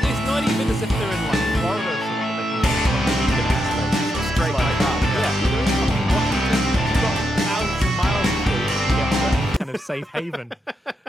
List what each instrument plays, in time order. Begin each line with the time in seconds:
0.03 picked electric bass C#2, overdriven electric guitar A2 E3 A3, lead electric guitar E5, kick, open hi-hat
0.25 picked electric bass D2, open hi-hat
0.47 picked electric bass A2, snare, open hi-hat
0.68 kick, open hi-hat
0.90 picked electric bass A1, overdriven electric guitar A2 E3 A3, kick, open hi-hat
1.11 picked electric bass A1, lead electric guitar F#5, open hi-hat
1.33 picked electric bass C#2, lead electric guitar A5, snare, open hi-hat
1.54 lead electric guitar E5, kick, open hi-hat
1.77 overdriven electric guitar A2 E3 A3, lead electric guitar C#5
2.01 lead electric guitar A4
2.21 lead electric guitar E5
2.63 picked electric bass D1, overdriven electric guitar D2 A2 D3, lead electric guitar D4 D5, kick, crash
2.85 picked electric bass C2, overdriven electric guitar C3 G3 C4, lead electric guitar B3 B4, kick, crash
3.07 lead electric guitar C4 C5, snare, crash
3.28 picked electric bass D1, overdriven electric guitar D2 A2 D3, kick, crash
3.32 lead electric guitar D4 D5
3.50 picked electric bass F1, overdriven electric guitar F2 C3 F3, lead electric guitar D4 D5, kick, crash
3.71 picked electric bass D1, overdriven electric guitar D2 A2, crash
3.92 snare, crash
4.15 picked electric bass D1, overdriven electric guitar D2 A2, lead electric guitar E4, crash
4.19 lead electric guitar E5
4.36 muted picked electric bass stroke, muted overdriven electric guitar stroke, kick, crash
4.40 lead electric guitar D4 D5
4.58 picked electric bass D1, overdriven electric guitar D2 A2 D3, lead electric guitar E4 E5, kick, crash
4.70 snare
4.80 lead electric guitar F#4 F#5, snare, crash
5.02 picked electric bass G1, overdriven electric guitar G2 D3 G3, lead electric guitar A4 A5, kick, crash
5.13 snare
5.23 lead electric guitar G4 G5, crash
5.44 picked electric bass C2, overdriven electric guitar C3 G3 C4, kick, crash
5.67 snare, crash
5.88 picked electric bass G1, overdriven electric guitar G2 D3 G3, kick, crash
6.09 picked electric bass D1, overdriven electric guitar D2 A2 D3, lead electric guitar D4 D5, kick, crash
6.30 picked electric bass C2, overdriven electric guitar C3 G3 C4, lead electric guitar B3 B4, crash
6.53 lead electric guitar C4 C5, snare, crash
6.74 picked electric bass D1, overdriven electric guitar D2 A2 D3, lead electric guitar D4 D5, kick, crash
6.85 snare
6.94 picked electric bass F1, overdriven electric guitar F2 C3 F3, lead electric guitar D4 D5, kick, crash
7.16 picked electric bass D1, overdriven electric guitar D2 A2, crash
7.38 snare, crash
7.59 picked electric bass D1, overdriven electric guitar D2 A2, lead electric guitar E4 E5, crash
7.81 lead electric guitar F#4 F#5, muted picked electric bass stroke, muted overdriven electric guitar stroke, kick, crash
8.03 picked electric bass D1, overdriven electric guitar D2 A2 D3, lead electric guitar E4 E5, kick, crash
8.24 lead electric guitar F#4 F#5, snare, crash
8.46 picked electric bass G1, overdriven electric guitar G2 D3 G3, lead electric guitar G4 G5, kick, crash
8.68 lead electric guitar C4 C5, crash
8.90 picked electric bass C2, overdriven electric guitar C3 G3 C4, kick, crash
9.12 snare, crash
9.32 picked electric bass G1, overdriven electric guitar G2 D3 G3, kick, crash